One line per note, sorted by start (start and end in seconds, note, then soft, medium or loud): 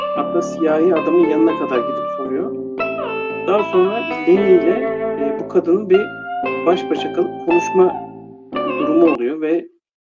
0.00 0.12 F#3 medium
0.00 0.12 C4 medium
0.00 0.12 F4 medium
0.00 0.93 D5 loud
0.15 0.57 D2 loud
0.15 2.21 F#3 medium
0.15 2.21 C4 medium
0.15 2.22 F4 medium
0.68 1.09 D2 loud
0.96 1.21 C5 medium
1.20 2.03 D2 loud
1.20 1.47 A4 medium
1.49 1.74 C5 medium
1.75 2.25 D5 loud
2.25 2.66 A1 medium
2.25 4.30 C4 medium
2.25 4.30 C#4 medium
2.25 4.31 G4 medium
2.78 3.19 A1 loud
2.78 3.06 E5 loud
3.06 3.55 A4 medium
3.30 4.12 A1 medium
3.59 3.73 E4 medium
3.73 3.85 F#4 medium
3.85 4.09 E4 medium
4.11 4.35 B3 medium
4.34 4.76 A1 loud
4.34 5.37 A3 loud
4.34 6.39 C4 medium
4.34 6.39 C#4 medium
4.34 6.40 G4 medium
4.87 5.28 A1 loud
5.39 6.21 A1 loud
5.94 6.43 F5 medium
6.43 6.85 A1 medium
6.43 8.48 C4 medium
6.43 8.49 C#4 medium
6.43 8.49 G4 medium
6.43 6.70 C5 medium
6.73 6.97 G5 medium
6.96 7.37 A1 loud
6.96 7.48 G5 medium
7.48 8.30 A1 loud
7.48 8.00 A5 loud
8.52 8.94 D2 medium
8.52 9.15 C4 medium
8.52 9.15 F4 medium
8.52 9.15 F#4 medium
8.56 8.70 D5 loud
8.70 8.82 C5 loud
8.82 9.06 D5 medium
9.05 9.15 D2 loud
9.05 9.15 D5 medium